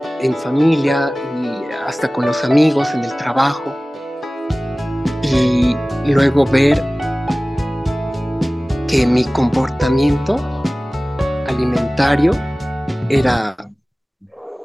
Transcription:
<<
  \new Staff \with { instrumentName = "Upright piano" } { \time 4/4 \key a \major \tempo 4 = 107 r4. b'2~ b'8 | d''8 e''8 fis''4 r2 | r4. cis''2~ cis''8 | e''8 fis''8 gis''4 r2 |
r4. b'2~ b'8 | cis''4 e''8 fis''4. r4 | }
  \new Staff \with { instrumentName = "Clean electric guitar" } { \time 4/4 \key a \major <d' fis'>8 <e' gis'>8 <e' a'>8 <gis' b'>8 <e' a'>8 <d' fis'>8 <e' gis'>8 <fis' a'>8 | <e' a'>8 <e' gis'>8 <d' fis'>8 <cis' e'>8 <e' a'>4. <e' gis'>8 | <cis' fis'>8 <e' gis'>8 <e' a'>8 <gis' b'>8 <e' a'>8 <d' fis'>8 <e' gis'>8 <fis' a'>8 | <cis' fis'>8 <e' gis'>8 <e' a'>8 <gis' b'>8 <e' a'>4. <d' fis'>8 |
<d' fis'>8 <e' gis'>8 <fis' a'>8 <gis' b'>8 <fis' a'>8 <d' fis'>8 <d' gis'>8 <fis' a'>8 | <d' fis'>8 <e' gis'>8 <fis' a'>8 <gis' b'>8 <fis' a'>4. <d' fis'>8 | }
  \new Staff \with { instrumentName = "Twelve-string acoustic guitar" } { \time 4/4 \key a \major <e b d' a'>8 <b d' a'>8 <e b d' a'>8 <b d' a'>8 <e b d' a'>8 <b d' a'>8 <e b d' a'>8 <b d' a'>8 | <e b d' a'>8 <b d' a'>8 <e b d' a'>8 <b d' a'>8 <e b d' a'>8 <b d' a'>8 <e b d' a'>8 <cis' e' gis'>8 | <a cis' e' gis'>8 <cis' e' gis'>8 <a cis' e' gis'>8 <cis' e' gis'>8 <a cis' e' gis'>8 <cis' e' gis'>8 <a cis' e' gis'>8 <cis' e' gis'>8 | <a cis' e' gis'>8 <cis' e' gis'>8 <a cis' e' gis'>8 <cis' e' gis'>8 <a cis' e' gis'>8 <cis' e' gis'>8 <a cis' e' gis'>8 <cis' e' gis'>8 |
<d fis a cis' fis'>8 <a cis' fis'>8 <fis a cis' fis'>8 <a cis' fis'>8 <d fis a cis' fis'>8 <a cis' fis'>8 <fis a cis' fis'>8 <a cis' fis'>8 | <d fis a cis' fis'>8 <a cis' fis'>8 <fis a cis' fis'>8 <a cis' fis'>8 <d fis a cis' fis'>8 <a cis' fis'>8 <fis a cis' fis'>8 <a cis' fis'>8 | }
  \new Staff \with { instrumentName = "Fingered electric bass" } { \clef bass \time 4/4 \key a \major r1 | r1 | a,,8 a,,8 a,,8 a,,8 a,,8 a,,8 e,8 gis,,8 | a,,8 a,,8 a,,8 a,,8 a,,8 a,,8 e,8 cis,8 |
d,8 d,8 d,8 d,8 d,8 d,8 a,8 cis,8 | d,8 d,8 d,8 d,8 d,8 d,8 a,8 a,,8 | }
  \new DrumStaff \with { instrumentName = "Drums" } \drummode { \time 4/4 r4 r4 r4 r4 | r4 r4 r4 r4 | <hh bd>8 hh8 <hh sn>8 <hh bd>8 <hh bd>8 hh8 <hh sn>8 hh8 | <hh bd>8 hh8 <hh sn>8 <hh bd>8 <hh bd>8 hh8 <hh sn>8 <hh bd>8 |
<hh bd>8 hh8 <hh sn>8 <hh bd>8 <hh bd>8 hh8 <hh sn>8 hh8 | <hh bd>8 hh8 <hh sn>8 hh8 <hh bd>8 hh8 sn16 tommh16 toml16 tomfh16 | }
>>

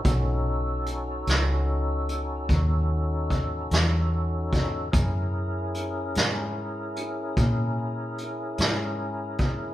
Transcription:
<<
  \new Staff \with { instrumentName = "Tonewheel organ" } { \time 12/8 \key fis \dorian \tempo 4. = 49 <cis' dis' fis' a'>1. | <cis' e' gis' ais'>1. | }
  \new Staff \with { instrumentName = "Fingered electric bass" } { \clef bass \time 12/8 \key fis \dorian b,,4. cis,4. dis,4. e,4. | fis,4. gis,4. ais,4. gis,4. | }
  \new DrumStaff \with { instrumentName = "Drums" } \drummode { \time 12/8 <hh bd>4 hh8 <hh sn>4 hh8 <hh bd>4 <hh bd>8 <hh sn>4 <hh bd sn>8 | <hh bd>4 hh8 <hh sn>4 hh8 <hh bd>4 hh8 <hh sn>4 <hh bd>8 | }
>>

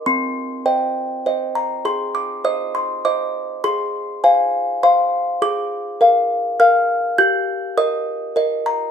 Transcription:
\new Staff \with { instrumentName = "Music box" } { \time 3/4 \key ees \major \tempo 4 = 101 << { c'''4 g''4 r8 bes''8 | c'''8 d'''8 ees'''8 c'''8 d'''4 | c'''4 aes''4 c'''4 | d'''2 f'''4 |
g'''4 ees'''4 r8 bes''8 | } \\ { c'4 <c'' ees''>4 <c'' ees''>4 | aes'4 <c'' ees''>4 <c'' ees''>4 | aes'4 <c'' f''>4 <c'' f''>4 | aes'4 <bes' f''>4 <bes' f''>4 |
g'4 <bes' ees''>4 <bes' ees''>4 | } >> }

